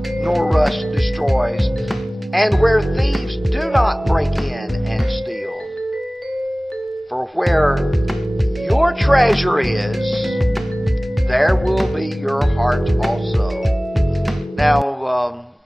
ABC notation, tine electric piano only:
X:1
M:4/4
L:1/8
Q:"Swing 16ths" 1/4=97
K:F#m
V:1 name="Tine electric piano"
[A,,=G,=CB] [A,,G,CB]3 z [A,,G,CB]2 z | [F,EGA] [F,EFB]3 z [F,EGA]2 [A,,=G,=CB]- | [A,,=G,=CB] z6 z | [F,EGA] [F,EFB]3 z [F,EGA]2 [A,,=G,=CB]- |
[A,,=G,=CB] [A,,G,CB]3 z [A,,G,CB]2 z | [F,EGA] [F,EFB]3 z [F,EGA]2 [A,,=G,=CB] |]